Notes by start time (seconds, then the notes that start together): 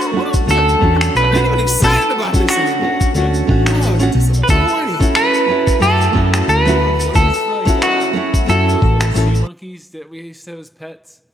Already playing: A3 C#4 D4 F#4
0.01 shaker
0.13 A3 C#4 D4 F#4
0.33 kick, shaker
0.47 D2 A3 C#4 D4 A4, shaker
0.51 F#4
0.68 shaker
0.80 E2 A3 C#4 D4 F#4, kick
1.01 finger snap, shaker
1.15 B1 B4, shaker
1.32 A3 C#4 D4 F#4, shaker
1.67 shaker
1.80 B1 A3 C#4 D4 F#4, kick, shaker
1.84 A4
2.01 shaker
2.32 A3 C#4 D4 F#4, kick, shaker
2.49 F#4, finger snap, shaker
2.67 shaker
2.81 A3 C#4 D4 F#4
3.01 kick, shaker
3.14 D2 A3 C#4 D4 F#4, shaker
3.34 shaker
3.47 A1 A3 C#4 D4 F#4, kick
3.66 finger snap, shaker
3.82 shaker
3.99 A3 C#4 D4 F#4, shaker
4.15 B1
4.34 shaker
4.43 B4
4.48 D2 A3 C#4 E4 F#4 A4, kick, shaker
4.68 shaker
4.99 A3 C#4 E4 F#4, kick, shaker
5.15 B4, finger snap, shaker
5.34 shaker
5.48 A3 C#4 E4 F#4
5.67 kick, shaker
5.80 F#2 A3 C#4 E4 F#4 A4, shaker
6.01 shaker
6.13 F#2 A3 C#4 E4 F#4, kick
6.34 finger snap, shaker
6.48 D2 B4, shaker
6.65 A3 C#4 E4 F#4, shaker
7.00 shaker
7.13 D2 A3 C#4 E4 F#4 A4, kick, shaker
7.34 shaker
7.65 A3 C#4 E4 F#4, kick, shaker
7.82 F#4, finger snap, shaker
8.00 shaker
8.13 A3 C#4 E4 F#4
8.34 kick, shaker
8.46 F#2 A3 C#4 E4 F#4 A4, shaker
8.69 shaker
8.82 A1, kick
9.01 finger snap, shaker
9.14 A1 A3 C#4 E4 A4, shaker
9.35 shaker